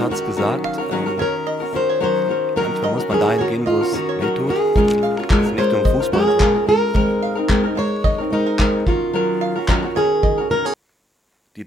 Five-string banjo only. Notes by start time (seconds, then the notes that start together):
0.64 F5
1.19 C#5
1.47 D#5
1.90 C#5
2.84 D#5
3.38 C#5
3.66 D#5
4.09 C#5
5.03 F5
5.58 C#5
5.85 D#5
6.28 C#5
7.22 F5
7.77 C5
8.04 D#5
8.46 A#4
9.41 F5
9.96 C#5
10.23 D#5
10.65 C#5